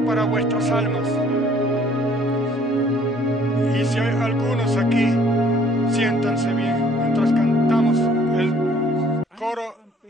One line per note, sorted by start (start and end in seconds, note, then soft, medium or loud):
0.00 2.41 B2 medium
0.00 2.42 B3 medium
0.00 9.24 C#4 medium
0.00 0.42 D#4 medium
0.00 7.09 G#4 medium
0.00 0.41 A#4 medium
0.00 3.76 D#5 medium
0.00 0.41 F5 medium
2.42 5.75 A#2 medium
2.75 9.08 A#3 medium
3.66 9.24 F5 medium
5.75 9.08 D#3 medium
6.84 9.07 F#4 medium